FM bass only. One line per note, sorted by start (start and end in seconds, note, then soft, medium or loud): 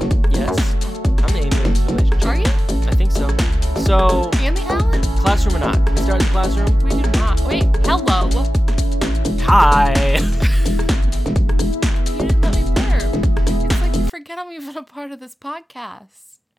0.01 0.09 F#1 loud
0.11 0.33 F#1 loud
0.34 0.46 F#1 loud
0.48 0.56 F#2 loud
1.05 1.39 G#1 loud
1.65 1.86 F#1 loud
1.88 1.97 F#1 loud
1.98 2.20 A1 medium
2.22 2.67 A1 loud
2.69 3.14 A1 loud
3.16 3.37 A1 loud
3.39 3.74 C#2 loud
3.76 3.84 A1 loud
3.86 4.08 A1 medium
4.09 4.21 A1 loud
4.70 4.91 C#2 loud
4.93 5.25 A1 loud
5.26 5.61 C#2 loud
5.63 5.72 A1 loud
5.73 5.95 A1 medium
5.97 6.42 A1 medium
6.44 6.89 A1 loud
6.91 7.12 A1 loud
7.14 7.49 C#2 loud
7.51 7.59 A1 loud
7.61 7.83 A1 medium
7.84 7.96 A1 loud
8.21 8.53 A1 loud
9.02 9.23 A1 loud
9.25 9.47 E1 loud
9.48 9.70 E1 medium
9.72 10.17 E1 loud
10.19 10.64 E1 loud
10.66 10.87 E1 loud
10.89 11.24 G#1 loud
11.26 11.34 E1 loud
11.36 11.58 E1 medium
11.59 11.71 E1 loud
12.20 12.41 G#1 loud
12.43 12.75 E1 loud
12.77 13.11 G#1 loud
13.13 13.22 E1 loud
13.23 13.45 E1 medium
13.47 13.92 E1 loud
13.94 14.10 E1 loud